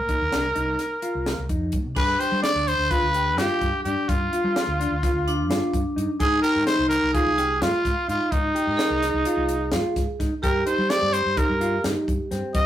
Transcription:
0.00 0.16 A#2 medium
0.00 1.45 A#4 medium
0.09 0.23 D#4 medium
0.09 kick medium
0.09 closed hi-hat medium
0.21 0.30 D#2 medium
0.32 0.51 C2 medium
0.32 0.46 D4 medium
0.32 snare medium
0.32 closed hi-hat medium
0.55 0.74 C2 medium
0.55 0.83 D#4 medium
0.55 closed hi-hat soft
0.79 snare soft
0.79 closed hi-hat medium
1.02 1.30 F4 medium
1.02 closed hi-hat medium
1.15 1.33 C2 medium
1.26 snare medium
1.26 closed hi-hat medium
1.38 1.47 C2 medium
1.49 1.85 F2 medium
1.49 1.77 D#4 medium
1.49 kick medium
1.49 closed hi-hat medium
1.72 kick medium
1.72 closed hi-hat medium
1.85 1.94 C3 medium
1.95 2.15 G2 medium
1.95 5.21 D4 medium
1.95 2.10 G#4 medium
1.95 2.21 B4 medium
1.95 kick loud
1.95 crash medium
2.20 2.34 G4 medium
2.20 2.42 C5 medium
2.20 closed hi-hat medium
2.32 2.41 G3 medium
2.43 2.71 D4 medium
2.43 2.69 D5 loud
2.43 snare loud
2.43 closed hi-hat medium
2.55 2.73 D2 medium
2.68 2.92 C5 medium
2.68 closed hi-hat medium
2.78 2.88 D2 medium
2.91 3.05 F4 medium
2.91 3.40 B4 medium
2.91 kick medium
2.91 closed hi-hat medium
3.02 3.38 D2 medium
3.14 3.29 G4 medium
3.14 closed hi-hat medium
3.38 3.47 G2 medium
3.38 3.66 F4 medium
3.38 3.83 G4 medium
3.38 snare loud
3.38 closed hi-hat medium
3.61 3.71 G2 medium
3.61 kick medium
3.61 closed hi-hat soft
3.84 3.94 G2 medium
3.84 4.13 D4 medium
3.84 4.10 G4 medium
3.84 closed hi-hat soft
4.09 4.27 G2 medium
4.09 5.50 F4 medium
4.09 kick loud
4.09 closed hi-hat medium
4.33 4.60 F4 medium
4.33 closed hi-hat medium
4.44 4.53 G3 medium
4.56 snare loud
4.56 closed hi-hat medium
4.67 4.86 D2 medium
4.80 4.93 D4 medium
4.80 closed hi-hat medium
4.91 5.00 D2 medium
5.03 5.31 F4 medium
5.03 kick loud
5.03 snare soft
5.03 closed hi-hat medium
5.14 5.50 D2 medium
5.27 6.17 D4 medium
5.27 closed hi-hat medium
5.50 5.59 G2 medium
5.50 5.77 F4 medium
5.50 snare loud
5.50 closed hi-hat medium
5.73 5.82 G2 medium
5.73 kick medium
5.73 closed hi-hat medium
5.96 6.06 G2 medium
5.96 6.10 D#4 medium
5.96 closed hi-hat medium
6.20 6.38 G#2 medium
6.20 7.34 D#4 medium
6.20 6.34 G#4 medium
6.20 6.41 G#4 medium
6.20 kick loud
6.20 closed hi-hat medium
6.42 6.57 G4 medium
6.42 6.65 A#4 medium
6.42 closed hi-hat medium
6.56 6.65 G#2 medium
6.66 6.95 D#4 medium
6.66 6.88 C5 medium
6.66 snare loud
6.66 closed hi-hat medium
6.79 6.97 C2 medium
6.89 7.11 A#4 medium
6.89 closed hi-hat medium
7.03 7.12 C2 medium
7.14 7.28 F4 medium
7.14 7.64 G#4 medium
7.14 kick loud
7.14 closed hi-hat medium
7.26 7.63 C2 medium
7.38 8.76 F4 medium
7.38 7.52 G4 medium
7.38 snare soft
7.38 closed hi-hat medium
7.61 7.71 G#2 medium
7.61 7.89 F4 medium
7.61 8.09 F4 medium
7.61 snare loud
7.61 closed hi-hat medium
7.85 7.94 G#2 medium
7.85 kick medium
7.85 snare soft
7.85 closed hi-hat medium
8.08 8.17 G#2 medium
8.08 8.36 D#4 medium
8.08 8.33 F4 medium
8.08 closed hi-hat medium
8.31 8.50 G#2 medium
8.31 9.73 D#4 medium
8.31 kick loud
8.31 closed hi-hat medium
8.55 8.83 G4 medium
8.55 closed hi-hat medium
8.67 8.76 G#2 medium
8.67 8.78 A#4 medium
8.77 10.15 G#4 medium
8.77 snare loud
8.77 closed hi-hat medium
8.90 9.09 C2 medium
9.03 9.16 D#4 medium
9.03 snare soft
9.03 closed hi-hat medium
9.14 9.23 C2 medium
9.25 9.54 F4 medium
9.25 closed hi-hat medium
9.37 9.74 C2 medium
9.49 closed hi-hat medium
9.72 9.82 G#2 medium
9.72 10.00 F4 medium
9.72 snare loud
9.72 closed hi-hat medium
9.96 10.06 G#2 medium
9.96 kick medium
9.96 snare soft
9.96 closed hi-hat medium
10.20 10.29 G#2 medium
10.20 10.33 D#4 medium
10.20 kick medium
10.20 snare soft
10.20 closed hi-hat medium
10.43 10.62 G2 medium
10.43 12.65 G4 loud
10.43 10.57 G4 medium
10.43 10.65 A#4 medium
10.43 kick loud
10.43 closed hi-hat medium
10.66 10.80 D#4 medium
10.66 10.91 C5 medium
10.66 closed hi-hat medium
10.78 10.88 G3 medium
10.90 11.18 C4 medium
10.90 11.15 D5 loud
10.90 snare loud
10.90 closed hi-hat medium
11.02 11.20 G2 medium
11.13 11.39 C5 medium
11.13 closed hi-hat medium
11.26 11.35 G2 medium
11.37 11.51 D#4 medium
11.37 11.85 A#4 medium
11.37 kick loud
11.37 closed hi-hat medium
11.49 11.77 G2 medium
11.61 11.75 F4 medium
11.61 closed hi-hat medium
11.84 11.94 G2 medium
11.84 12.12 D#4 medium
11.84 snare loud
11.84 closed hi-hat medium
12.08 12.17 G2 medium
12.08 kick medium
12.08 closed hi-hat soft
12.31 12.41 G2 medium
12.31 12.59 C4 medium
12.31 snare soft
12.31 closed hi-hat medium
12.54 12.65 G2 medium
12.54 12.65 D#5 medium
12.54 kick loud
12.54 closed hi-hat medium

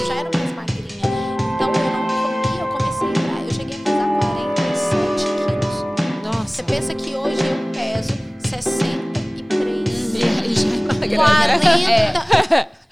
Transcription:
0.00 0.64 G#3 medium
0.00 0.64 E4 medium
0.00 0.64 B4 loud
0.00 0.16 B5 medium
0.33 snare loud
0.33 closed hi-hat medium
0.68 kick loud
0.68 closed hi-hat medium
0.89 closed hi-hat medium
1.03 1.55 A2 medium
1.03 1.55 E3 medium
1.03 3.47 A3 loud
1.03 1.55 C4 medium
1.03 3.47 G4 medium
1.03 1.55 G4 loud
1.03 3.47 C5 loud
1.03 1.35 G5 loud
1.03 kick loud
1.03 closed hi-hat medium
1.36 2.04 A5 medium
1.36 kick loud
1.36 closed hi-hat medium
1.59 1.72 A2 loud
1.59 1.72 E3 medium
1.59 1.72 C4 medium
1.59 1.72 G4 loud
1.73 2.89 A2 loud
1.73 2.89 E3 medium
1.73 2.89 C4 medium
1.73 2.89 G4 loud
1.73 snare loud
1.73 closed hi-hat loud
2.08 2.41 C6 medium
2.08 open hi-hat soft
2.44 kick loud
2.44 closed hi-hat medium
2.80 3.00 C6 medium
2.80 kick loud
2.80 closed hi-hat medium
3.01 3.80 A2 medium
3.01 3.80 E3 medium
3.01 3.80 C4 medium
3.01 3.80 G4 loud
3.15 snare loud
3.15 closed hi-hat medium
3.50 kick loud
3.50 closed hi-hat medium
3.72 closed hi-hat medium
3.85 4.85 G#2 medium
3.85 4.85 E3 medium
3.85 6.29 B3 loud
3.85 4.85 D4 medium
3.85 4.85 F#4 loud
3.85 6.29 G#4 medium
3.85 6.29 D5 medium
3.85 4.17 G#5 loud
3.85 closed hi-hat medium
4.21 4.88 B5 medium
4.21 kick loud
4.21 closed hi-hat medium
4.56 snare loud
4.56 closed hi-hat loud
4.91 6.24 G#2 medium
4.91 6.24 E3 medium
4.91 6.24 D4 medium
4.91 6.24 F#4 loud
4.91 5.23 D6 medium
4.91 kick medium
4.91 open hi-hat soft
5.26 closed hi-hat medium
5.48 kick loud
5.62 5.82 B5 medium
5.62 kick loud
5.62 closed hi-hat medium
5.97 snare loud
5.97 closed hi-hat medium
6.32 kick loud
6.32 closed hi-hat medium
6.54 closed hi-hat medium
6.68 7.20 A2 medium
6.68 7.20 E3 medium
6.68 7.20 C4 medium
6.68 7.20 G4 loud
6.68 kick loud
6.68 closed hi-hat medium
7.04 closed hi-hat medium
7.24 7.36 A2 medium
7.24 7.36 E3 medium
7.24 7.36 C4 medium
7.24 7.36 G4 loud
7.37 8.53 A2 medium
7.37 8.53 E3 medium
7.37 8.53 C4 medium
7.37 8.53 G4 loud
7.37 snare loud
7.37 closed hi-hat loud
7.74 open hi-hat soft
7.95 kick medium
8.09 kick medium
8.09 closed hi-hat medium
8.44 kick medium
8.44 closed hi-hat medium
8.65 9.45 A2 medium
8.65 9.45 E3 medium
8.65 9.45 C4 medium
8.65 9.45 G4 loud
8.80 snare loud
8.80 closed hi-hat medium
9.15 kick medium
9.15 closed hi-hat medium
9.50 10.49 G#2 medium
9.50 10.49 E3 medium
9.50 10.49 D4 medium
9.50 10.49 F#4 loud
9.50 closed hi-hat medium
9.86 kick medium
9.86 closed hi-hat medium
10.21 snare loud
10.21 closed hi-hat loud
10.56 11.88 G#2 loud
10.56 11.89 E3 medium
10.56 11.89 D4 medium
10.56 11.89 F#4 loud
10.56 kick medium
10.56 open hi-hat soft
10.91 kick medium
10.91 closed hi-hat medium
11.27 kick medium
11.27 closed hi-hat medium
11.62 snare loud
11.62 closed hi-hat medium
11.97 kick medium
11.97 closed hi-hat medium
12.33 12.42 A2 medium
12.33 12.42 E3 medium
12.33 12.42 C4 medium
12.33 12.42 G4 loud
12.33 kick loud
12.33 closed hi-hat medium

